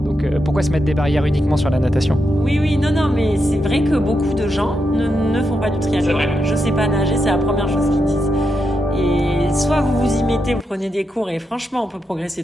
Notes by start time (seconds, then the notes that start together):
Already playing: G1 D2 D4 G4 D5
10.45 G1 D2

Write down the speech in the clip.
Donc pourquoi se mettre des barrières uniquement sur la natation? Oui, oui, non, non, mais c'est vrai que beaucoup de gens ne, ne font pas du triathlon. Je sais pas nager, c'est la première chose qu'ils disent. Et soit vous vous y mettez, vous prenez des cours et franchement on peut progresser